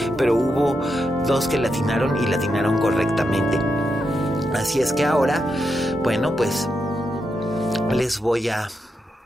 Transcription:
Already playing: tuba A1, trombone C3, trumpet E4 A4, french horn F4
0.16 tuba F1, trombone D3, french horn D4, trumpet F4 A4
0.55 trombone E3
0.92 trombone F3, french horn C4
1.29 french horn C4
1.67 tuba G1, trombone D3, french horn A#3, trumpet D4 A#4
2.09 trumpet C5
2.47 tuba A1, trombone C#3, trumpet C#4 C#5, french horn E4
2.85 trombone C#3
3.24 french horn D4, trumpet E4
3.63 french horn D4
4.02 tuba G1, trombone E3, french horn C#4, trumpet E4 A4
4.40 trombone E3, trumpet A4
4.79 tuba F1, trombone F3, french horn D4, trumpet A4
5.19 trumpet G4
5.57 trombone G3, french horn C4
5.61 trumpet A4
5.98 french horn C4
6.38 tuba G1, french horn A#3, trumpet G4 A#4
7.21 tuba A1, trombone F3, french horn A3, trumpet F4 D5

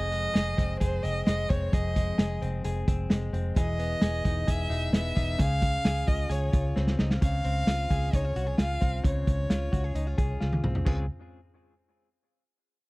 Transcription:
Already playing: fingered electric bass F1, clean electric guitar F2 G#3 C4 G#4, violin D#5
0.11 clean electric guitar G#3, closed hi-hat
0.34 fingered electric bass F1, clean electric guitar G#4, snare, closed hi-hat
0.57 fingered electric bass F1, clean electric guitar C4, kick, snare, closed hi-hat
0.80 fingered electric bass F1, clean electric guitar G#4, violin C5, kick, closed hi-hat
1.03 fingered electric bass F1, clean electric guitar C4, violin D#5, closed hi-hat
1.26 fingered electric bass F1, clean electric guitar G#3, violin D#5, snare, closed hi-hat
1.49 fingered electric bass F1, clean electric guitar C4, violin C#5, kick, closed hi-hat
1.72 fingered electric bass F1, clean electric guitar F2 G#4, violin D#5, kick, closed hi-hat
1.95 clean electric guitar G#3, kick, closed hi-hat
2.18 fingered electric bass F1, clean electric guitar G#4, snare, closed hi-hat
2.42 fingered electric bass F1, clean electric guitar C4, closed hi-hat
2.64 fingered electric bass F1, clean electric guitar G#4, closed hi-hat
2.88 fingered electric bass F1, clean electric guitar C4, kick, closed hi-hat
3.10 fingered electric bass F1, clean electric guitar G#3, snare, closed hi-hat
3.33 fingered electric bass F1, clean electric guitar C4, closed hi-hat
3.56 fingered electric bass E1, clean electric guitar E3 G#4, violin D#5, kick, closed hi-hat
3.79 clean electric guitar B3, closed hi-hat
4.02 fingered electric bass E1, clean electric guitar G#4, snare, closed hi-hat
4.24 fingered electric bass E1, clean electric guitar D#4, kick, snare, closed hi-hat
4.47 fingered electric bass E1, clean electric guitar G#4, violin E5, kick, closed hi-hat
4.70 fingered electric bass E1, clean electric guitar D#4, closed hi-hat
4.92 fingered electric bass E1, clean electric guitar B3, violin E5, snare, closed hi-hat
5.16 fingered electric bass E1, clean electric guitar D#4, kick, closed hi-hat
5.38 fingered electric bass C#2, clean electric guitar C#3 G#4, violin F5, kick, closed hi-hat
5.62 kick, closed hi-hat
5.85 fingered electric bass C#2, clean electric guitar G#4, snare, closed hi-hat
6.07 fingered electric bass C#2, clean electric guitar F4, violin D#5, kick, closed hi-hat
6.30 fingered electric bass C#2, clean electric guitar G#4, violin C#5, closed hi-hat
6.52 fingered electric bass C#2, clean electric guitar F4, kick, closed hi-hat
6.76 fingered electric bass C#2, clean electric guitar C4, snare
6.87 snare
6.99 fingered electric bass C#2, clean electric guitar D#4, snare
7.10 clean electric guitar F4, snare
7.21 fingered electric bass C#2, clean electric guitar C#3, violin F5, kick, closed hi-hat
7.44 fingered electric bass C#2, clean electric guitar C4, closed hi-hat
7.67 fingered electric bass C#2, clean electric guitar F4, snare, closed hi-hat
7.90 fingered electric bass C#2, clean electric guitar G#4, kick, closed hi-hat
8.13 fingered electric bass C#2, clean electric guitar D#4, violin C#5, kick, closed hi-hat
8.25 clean electric guitar F4
8.36 fingered electric bass C2, clean electric guitar F#4, closed hi-hat
8.47 clean electric guitar G#4
8.58 fingered electric bass C#2, clean electric guitar F4, violin F5, snare, closed hi-hat
8.81 fingered electric bass C2, clean electric guitar C4, kick, closed hi-hat
9.04 fingered electric bass C#2, clean electric guitar C#3, violin C#5, kick, closed hi-hat
9.27 fingered electric bass C#2, kick, closed hi-hat
9.50 fingered electric bass C#2, clean electric guitar F4, snare, closed hi-hat
9.72 fingered electric bass C#2, clean electric guitar F#4, kick, closed hi-hat
9.84 clean electric guitar G#4
9.95 fingered electric bass C#2, clean electric guitar D#4, closed hi-hat
10.07 clean electric guitar F4
10.18 fingered electric bass C2, clean electric guitar G#4, kick, closed hi-hat
10.40 fingered electric bass C#2, clean electric guitar F4, snare
10.52 high tom
10.63 fingered electric bass C2, clean electric guitar C4, mid tom
10.75 floor tom
10.85 fingered electric bass C#2, clean electric guitar C#3 G#3 C4 F4 G#4, kick, crash

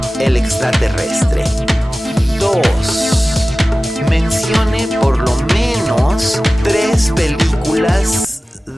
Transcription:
Already playing: analog synth pad A3 E4 E5, ambient pad E4 A4 E5
0.02 acid bass A2, snare, closed hi-hat, open hi-hat
0.15 acid bass C4, closed hi-hat
0.26 acid bass A2, kick, closed hi-hat, open hi-hat
0.39 acid bass A3, closed hi-hat
0.50 acid bass G2, closed hi-hat, open hi-hat
0.62 acid bass B2, cross-stick, snare, closed hi-hat
0.74 acid bass A2, kick, snare, clap, closed hi-hat
0.86 acid bass G2, snare, closed hi-hat
0.98 acid bass A2, closed hi-hat, open hi-hat
1.10 acid bass C4, snare, closed hi-hat
1.22 acid bass A3, kick, closed hi-hat
1.34 acid bass D3, closed hi-hat
1.45 acid bass A2, kick, closed hi-hat, open hi-hat
1.58 acid bass C3, closed hi-hat
1.69 acid bass A2, kick, snare, clap, closed hi-hat
1.81 acid bass C3, closed hi-hat
1.92 acid bass A2, closed hi-hat, open hi-hat
2.05 acid bass C4, snare, closed hi-hat
2.17 acid bass A2, kick, closed hi-hat
2.29 acid bass A3, closed hi-hat
2.40 acid bass G2, closed hi-hat, open hi-hat
2.53 acid bass B2, cross-stick, closed hi-hat
2.64 acid bass A2, kick, snare, clap, closed hi-hat
2.76 acid bass G2, snare, closed hi-hat
2.88 acid bass A2, cross-stick, snare, closed hi-hat, open hi-hat
3.00 acid bass C4, closed hi-hat
3.12 acid bass A3, kick, closed hi-hat
3.24 acid bass D3, closed hi-hat
3.36 acid bass A2, kick, closed hi-hat, open hi-hat
3.48 acid bass C3, closed hi-hat
3.59 acid bass A2, kick, snare, clap, closed hi-hat
3.72 acid bass C3, cross-stick, closed hi-hat
3.83 acid bass A2, snare, closed hi-hat, open hi-hat
3.96 acid bass C4, closed hi-hat
4.07 acid bass A2, kick, closed hi-hat, open hi-hat
4.19 acid bass A3, closed hi-hat
4.31 acid bass G2, closed hi-hat, open hi-hat
4.43 acid bass B2, cross-stick, snare, closed hi-hat
4.55 kick, snare, clap, closed hi-hat
4.67 acid bass G2, snare, closed hi-hat
4.79 acid bass A2, closed hi-hat, open hi-hat
4.90 acid bass C4, snare, closed hi-hat
5.03 acid bass A3, kick, closed hi-hat
5.15 acid bass D3, closed hi-hat
5.26 acid bass C3, kick, closed hi-hat, open hi-hat
5.39 acid bass B2, closed hi-hat
5.50 acid bass A2, kick, snare, clap, closed hi-hat
5.62 acid bass A2, closed hi-hat
5.74 acid bass A2, closed hi-hat, open hi-hat
5.86 acid bass A2, snare, closed hi-hat
5.97 analog synth pad A4, kick, closed hi-hat
6.10 acid bass A3, closed hi-hat
6.22 acid bass G2, closed hi-hat, open hi-hat
6.34 acid bass B2, cross-stick, closed hi-hat
6.45 acid bass A2, kick, snare, clap, closed hi-hat
6.57 acid bass G2, snare, closed hi-hat
6.69 acid bass A2, closed hi-hat, open hi-hat
6.82 acid bass C4, closed hi-hat
6.93 acid bass A3, kick, closed hi-hat
7.05 acid bass D3, closed hi-hat
7.11 ambient pad F#5
7.17 acid bass A2, kick, closed hi-hat, open hi-hat
7.29 acid bass C3, closed hi-hat
7.40 acid bass A2, kick, snare, clap, closed hi-hat
7.53 acid bass C3, cross-stick, closed hi-hat
7.65 acid bass A2, snare, closed hi-hat, open hi-hat
7.77 acid bass C4, closed hi-hat
7.89 acid bass A2, kick, closed hi-hat, open hi-hat
8.01 acid bass A3, closed hi-hat
8.12 acid bass G2, closed hi-hat, open hi-hat

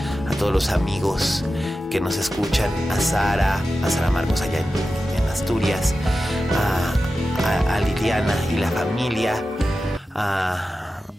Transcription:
Already playing: steel-string acoustic guitar C#3 E3 A3 C#4 A4
0.09 picked electric bass C#2, closed hi-hat
0.31 picked electric bass C#2, steel-string acoustic guitar E3 A3 C#4, snare, closed hi-hat
0.35 steel-string acoustic guitar A4
0.54 picked electric bass C#2, steel-string acoustic guitar A3 C#4 A4, kick, closed hi-hat
0.74 picked electric bass F#1, steel-string acoustic guitar F#2 C#3 E3 A3 C#4 A4, kick, closed hi-hat
0.97 picked electric bass F#1, closed hi-hat
1.19 picked electric bass F#1, steel-string acoustic guitar E3 A3 C#4 A4, snare, closed hi-hat
1.40 picked electric bass D#2, steel-string acoustic guitar E3 A3 C#4 A4, closed hi-hat
1.62 steel-string acoustic guitar E3 B3 E4 A4
2.07 steel-string acoustic guitar E3 B3 E4 A4, snare
2.21 snare
2.31 snare
2.43 snare
2.52 picked electric bass E1, steel-string acoustic guitar E3 B3 E4 G#4, tonewheel organ G#4 E5 B5, grand piano B4 E5 G#5, kick, crash
2.75 picked electric bass E1, steel-string acoustic guitar B3 E4 G#4, ride
2.96 picked electric bass B1, steel-string acoustic guitar E3 B3 E4 G#4, grand piano B4 E5 G#5, snare, ride
3.18 picked electric bass E1, steel-string acoustic guitar B3 E4 G#4, ride
3.41 picked electric bass E1, grand piano B4 E5 G#5, kick, ride
3.62 picked electric bass E1, steel-string acoustic guitar B3 E4 G#4, ride
3.83 picked electric bass E1, steel-string acoustic guitar E3 B3 E4 G#4, grand piano B4 E5 G#5, snare, ride
4.08 picked electric bass E1, kick, ride
4.27 picked electric bass F#1, steel-string acoustic guitar F#2 C#3 F#3 A3 C#4 A4, tonewheel organ A4 F#5 C#6, grand piano A4 C#5 F#5, kick, ride
4.42 snare
4.50 picked electric bass F#1, steel-string acoustic guitar F#3 A3 C#4 A4, ride
4.72 picked electric bass F#1, steel-string acoustic guitar F#3 A3 C#4 A4, grand piano A4 C#5 F#5, snare, ride
4.94 picked electric bass F#1, steel-string acoustic guitar F#3 A3 C#4 A4, ride
5.08 snare
5.17 picked electric bass F#1, grand piano A4 C#5 E5, kick, ride
5.38 picked electric bass F#1, steel-string acoustic guitar F#3 A3 C#4 A4, ride
5.60 picked electric bass F#1, steel-string acoustic guitar F#3 A3 C#4 A4, grand piano A4 C#5 F#5, snare, ride
5.84 picked electric bass D2, kick, ride
6.03 steel-string acoustic guitar E3 B3 E4 A4, grand piano A4 B4 E5, tonewheel organ B4 A5, mandolin F#5, kick
6.07 picked electric bass E1, tonewheel organ E6, crash
6.27 picked electric bass E1, steel-string acoustic guitar B3 E4 A4, mandolin E5, ride
6.48 picked electric bass B1, steel-string acoustic guitar E3 B3 E4 A4, grand piano A4 B4 E5, mandolin B4, snare, ride
6.71 picked electric bass E1, steel-string acoustic guitar B3 E4 A4, mandolin C#5, ride
6.85 snare
6.93 picked electric bass E1, grand piano A4 B4 C#5, mandolin B4, kick, ride
7.15 picked electric bass E1, steel-string acoustic guitar B3 E4 A4, mandolin A4, ride
7.37 picked electric bass E1, steel-string acoustic guitar E3 B3 E4 A4, mandolin E4, grand piano A4 B4 E5, snare, ride
7.59 picked electric bass E1, mandolin F#4, kick, ride
7.81 picked electric bass E1, steel-string acoustic guitar E3 G#3 B3 E4 F#4, mandolin E4, grand piano F#4 G#4 E5, tonewheel organ G#4 F#5 E6, kick, ride
8.04 picked electric bass E1, steel-string acoustic guitar B3 E4 F#4, mandolin C4 E4, ride
8.25 picked electric bass E1, steel-string acoustic guitar G#3 B3 E4 F#4, grand piano F#4 G#4 C#5, snare, ride
8.46 picked electric bass E2, steel-string acoustic guitar B3 E4 F#4, ride
8.68 steel-string acoustic guitar D3 A3 C4 F#4 A4, grand piano F#4 C5 D5, tonewheel organ C5 D6
8.91 steel-string acoustic guitar C4 F#4 A4
9.14 steel-string acoustic guitar A3 C4 F#4 A4, grand piano F#4 C5 D5
9.57 picked electric bass G1, steel-string acoustic guitar G3 D4 G4 B4, grand piano D4 G4 B4 D5, tonewheel organ B4 G5, kick, crash
9.82 picked electric bass G1, steel-string acoustic guitar D4 G4 B4

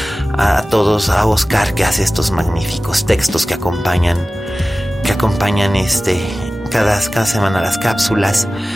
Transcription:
Already playing: analog synth pad A#2 D#3 C#4 G4 F5, grand piano D#3 A#3 C#4 G4, alto saxophone A#4
0.01 muted fingered electric bass stroke
0.14 alto saxophone F#4
0.19 fingered electric bass C#2, alto saxophone G4
0.44 kick
0.63 closed hi-hat
0.89 muted fingered electric bass stroke
1.06 fingered electric bass A#1, kick, closed hi-hat
1.32 kick
1.50 fingered electric bass A1, grand piano A2 G3 B3 D4 B4, analog synth pad A3 C4, snare, closed hi-hat
1.58 grand piano C4
1.96 fingered electric bass A1, closed hi-hat
2.37 fingered electric bass G#1, grand piano G#2 F#3 B3 C#4 A4, analog synth pad G#3 B3 F#4, kick, closed hi-hat
2.48 grand piano B4
2.83 closed hi-hat
3.09 kick, snare
3.27 snare, closed hi-hat
3.72 alto saxophone B4, muted fingered electric bass stroke
3.97 fingered electric bass F1, kick
4.15 alto saxophone C#5, closed hi-hat
4.59 fingered electric bass F#1, kick, closed hi-hat
5.03 fingered electric bass B1, grand piano B2 B3 D4 A4, analog synth pad A3 D4, alto saxophone D5, snare, closed hi-hat
5.49 closed hi-hat
5.74 fingered electric bass B1
5.90 grand piano A#2 A#3 D4, analog synth pad G#3 A#3 D4, alto saxophone A#4
5.94 grand piano G#4
6.31 alto saxophone B4
6.37 alto saxophone A#4
6.80 alto saxophone D5
7.19 alto saxophone F#5
7.25 alto saxophone F5
8.11 grand piano A#2 A#3 D4 G#4

